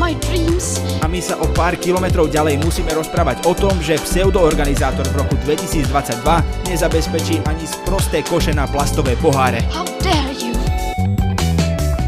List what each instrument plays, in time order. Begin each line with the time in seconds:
Already playing: analog synth bass A1, tine electric piano G3 C4 E4 A4, string section A4 G5 C6
0.09 closed hi-hat
0.21 analog synth bass A1, violin section D5, open hi-hat
0.36 closed hi-hat
0.48 violin section C5, kick, clap, closed hi-hat
0.63 analog synth bass F#2, muted clean electric guitar stroke, closed hi-hat
0.75 tine electric piano F#3 C4 E4 A4, clean electric guitar E4 F#4 A4 C5, string section F#5 E6, open hi-hat
0.89 closed hi-hat
1.01 analog synth bass F#1, tine electric piano F#3 C4 E4 A4, violin section B4, kick, closed hi-hat
1.16 closed hi-hat
1.28 clean electric guitar E4 F#4 A4 C5, violin section C5, open hi-hat
1.43 analog synth bass C2, closed hi-hat
1.56 kick, clap, closed hi-hat
1.69 muted clean electric guitar stroke, closed hi-hat
1.82 tine electric piano F#3 C4 E4 A4, muted clean electric guitar stroke, open hi-hat
1.97 analog synth bass F#1, closed hi-hat
2.10 kick, closed hi-hat
2.24 closed hi-hat
2.35 analog synth bass F#2, violin section E5, open hi-hat
2.50 closed hi-hat
2.62 violin section F#5, kick, clap, closed hi-hat
2.77 analog synth bass E1, muted clean electric guitar stroke, closed hi-hat
2.90 tine electric piano F#3 C4 E4 A4, clean electric guitar E4 F#4 A4 C5, open hi-hat
3.04 closed hi-hat
3.16 analog synth bass E1, tine electric piano G3 D4 E4 B4, string section D5 G5, violin section G5, kick, closed hi-hat, high conga
3.31 closed hi-hat
3.43 clean electric guitar E4 G4 B4 D5, open hi-hat
3.57 analog synth bass B1, closed hi-hat, high conga, low conga
3.70 kick, clap, closed hi-hat
3.84 muted clean electric guitar stroke, closed hi-hat
3.96 tine electric piano G3 D4 E4 B4, muted clean electric guitar stroke, clap, open hi-hat
4.11 analog synth bass E1, closed hi-hat, high conga
4.24 violin section E5, kick, closed hi-hat
4.38 closed hi-hat
4.51 analog synth bass E1, open hi-hat, high conga
4.65 closed hi-hat
4.77 violin section E5, kick, clap, closed hi-hat
4.92 analog synth bass E2, muted clean electric guitar stroke, closed hi-hat, high conga
5.04 tine electric piano G3 D4 E4 B4, clean electric guitar E4 G4 B4 D5, open hi-hat
5.19 closed hi-hat
5.30 analog synth bass G1, tine electric piano G3 B3 A4 F#5, string section A4 A5 B5, violin section D5, kick, closed hi-hat, high conga
5.45 closed hi-hat
5.58 clean electric guitar F#4 G4 A4 B4, open hi-hat
5.71 analog synth bass D1, closed hi-hat, high conga, low conga
5.84 violin section F#5, kick, clap, closed hi-hat
5.99 muted clean electric guitar stroke, closed hi-hat
6.11 tine electric piano G3 B3 A4 F#5, muted clean electric guitar stroke, open hi-hat
6.26 analog synth bass G1, closed hi-hat, high conga
6.38 kick, closed hi-hat
6.53 closed hi-hat
6.64 analog synth bass G1, violin section F#5, clean electric guitar A5, open hi-hat, high conga, low conga
6.79 closed hi-hat
6.92 clean electric guitar F#5, violin section G5, kick, clap, closed hi-hat
7.06 analog synth bass G2, muted clean electric guitar stroke, closed hi-hat, high conga
7.18 tine electric piano G3 B3 F#4 A4, clean electric guitar F#4 G4 A4 B4 D5, open hi-hat
7.33 closed hi-hat
7.44 analog synth bass A1, tine electric piano G3 C4 E4 A4, string section A4 G5 C6, violin section A5, kick, closed hi-hat, high conga
7.60 closed hi-hat
7.72 clean electric guitar E4 G4 A4 C5, open hi-hat
7.86 analog synth bass E1, closed hi-hat, high conga, low conga
7.99 kick, clap, closed hi-hat
8.13 muted clean electric guitar stroke, closed hi-hat
8.25 tine electric piano G3 C4 E4 A4, muted clean electric guitar stroke, clap, open hi-hat
8.39 analog synth bass A1, closed hi-hat, high conga
8.52 violin section G5, kick, closed hi-hat
8.67 closed hi-hat
8.78 analog synth bass A1, open hi-hat, high conga
8.93 closed hi-hat
9.05 violin section G5, kick, clap, closed hi-hat
9.19 analog synth bass F#2, muted clean electric guitar stroke, closed hi-hat, high conga
9.32 tine electric piano F#3 C4 E4 A4, clean electric guitar E4 F#4 A4 C5, string section F#5 E6, open hi-hat
9.47 closed hi-hat
9.59 analog synth bass F#1, tine electric piano F#3 C4 E4 A4, violin section F#5, kick, closed hi-hat, high conga
9.74 closed hi-hat
9.86 clean electric guitar E4 F#4 A4 C5, open hi-hat
10.00 analog synth bass C2, closed hi-hat, high conga, low conga
10.13 violin section A5, kick, clap, closed hi-hat
10.27 muted clean electric guitar stroke, closed hi-hat
10.39 tine electric piano F#3 C4 E4 A4, muted clean electric guitar stroke, open hi-hat
10.53 analog synth bass F#1, closed hi-hat, high conga
10.67 kick, closed hi-hat
10.81 closed hi-hat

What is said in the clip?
A my sa o pár kilometrov ďalej musíme rozprávať o tom, že pseudoorganizátor v roku 2022 nezabezpečí ani sprosté koše na plastové poháre. How dare you?